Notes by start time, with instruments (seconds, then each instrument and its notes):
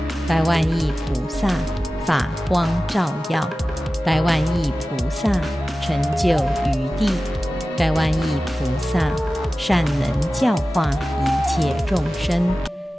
Already playing: detuned saw bass C#2, string section C#3 G#3 E4, santur G#3 B3 C#4 E4 G#4 C#5, synth drone D#5
0.10 santur C#4, snare, closed hi-hat
0.28 santur G#4, closed hi-hat
0.45 detuned saw bass D#2, santur B3, closed hi-hat
0.55 kalimba G#4
0.63 kick, closed hi-hat
0.72 cross-stick
0.80 detuned saw bass G#1, string section B2 D#3 D#4, santur C#4, kick, closed hi-hat
0.90 cross-stick
0.98 closed hi-hat
1.07 kick
1.15 closed hi-hat
1.32 detuned saw bass F#1, santur D#4
1.50 snare, closed hi-hat
1.67 santur G#3, closed hi-hat
1.77 kick
1.85 closed hi-hat
2.07 closed hi-hat
2.20 detuned saw bass G#1, santur C#4, kick, closed hi-hat
2.37 santur G#4, closed hi-hat
2.47 kick
2.55 detuned saw bass G#1, santur B3, closed hi-hat
2.64 snare
2.90 santur C#4, snare, closed hi-hat
2.99 cross-stick
3.07 closed hi-hat
3.24 santur G#3, closed hi-hat
3.34 cross-stick
3.42 santur C#4, closed hi-hat
3.52 cross-stick
3.59 detuned saw bass C#2, string section C#3 G#3 E4, santur C#4, synth drone D#5, kick, closed hi-hat
3.69 cross-stick
3.77 closed hi-hat
3.86 kick
3.94 closed hi-hat
4.12 detuned saw bass B1, santur E4
4.29 snare, closed hi-hat
4.46 santur G#3, closed hi-hat
4.56 kick
4.64 closed hi-hat
4.81 closed hi-hat
4.99 santur C#4, kick, closed hi-hat
5.16 santur G#4, closed hi-hat
5.26 kick
5.33 detuned saw bass C#2, santur B3, closed hi-hat
5.43 snare
5.68 santur C#4, snare, closed hi-hat
5.86 closed hi-hat
6.03 detuned saw bass D#2, closed hi-hat
6.13 kalimba G#4
6.21 santur E4, kick, closed hi-hat
6.30 cross-stick
6.38 detuned saw bass B1, string section D#3 F#3 B3 F#4, kick, closed hi-hat
6.48 cross-stick
6.56 santur G#3, closed hi-hat
6.65 kick
6.73 closed hi-hat
6.91 detuned saw bass F#1
7.08 santur C#4, snare, closed hi-hat
7.26 santur G#4, closed hi-hat
7.35 kick
7.43 santur B3, closed hi-hat
7.61 closed hi-hat
7.78 santur C#4, kick, closed hi-hat
7.96 detuned saw bass D#2, closed hi-hat
8.05 kick
8.13 closed hi-hat
8.23 snare
8.30 santur D#4
8.48 detuned saw bass B1, snare, closed hi-hat
8.57 cross-stick
8.65 santur C#4, closed hi-hat
8.83 santur C#5, closed hi-hat
9.00 detuned saw bass D#2, santur C#4, kick, closed hi-hat
9.10 cross-stick
9.17 detuned saw bass C#2, string section C#3 G#3 E4, santur C#4, kick, closed hi-hat
9.27 cross-stick
9.35 santur G#4, closed hi-hat
9.44 kick
9.52 santur B3, closed hi-hat
9.70 detuned saw bass B1
9.87 santur C#4, snare, closed hi-hat
10.05 closed hi-hat
10.14 kick
10.22 closed hi-hat
10.39 santur E4, closed hi-hat
10.57 kick, closed hi-hat
10.74 santur G#3, closed hi-hat
10.84 kick
10.92 detuned saw bass C#2, closed hi-hat
11.01 snare
11.27 santur C#4, snare, closed hi-hat
11.44 santur G#4, closed hi-hat
11.62 detuned saw bass D#2, santur B3, closed hi-hat
11.71 kalimba G#4
11.79 kick, closed hi-hat
11.89 cross-stick
11.96 detuned saw bass G#1, string section B2 D#3 D#4, santur C#4, kick, closed hi-hat
12.06 cross-stick
12.14 closed hi-hat
12.23 kick
12.31 closed hi-hat
12.49 detuned saw bass F#1, santur D#4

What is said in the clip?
百万亿菩萨法光照耀，百万亿菩萨成就于地，百万亿菩萨善能教化一切众生，